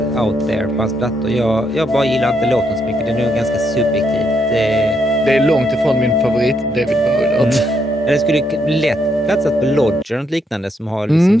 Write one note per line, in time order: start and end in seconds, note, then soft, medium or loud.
0.00 8.80 D2 soft
0.00 0.19 A3 soft
0.00 0.71 D5 medium
1.88 2.87 E5 medium
2.92 3.01 E5 soft
2.99 4.05 D5 medium
4.03 6.60 E5 medium
6.87 7.66 D5 medium
7.67 7.79 E5 soft
7.77 10.03 D5 medium
8.81 10.03 D2 medium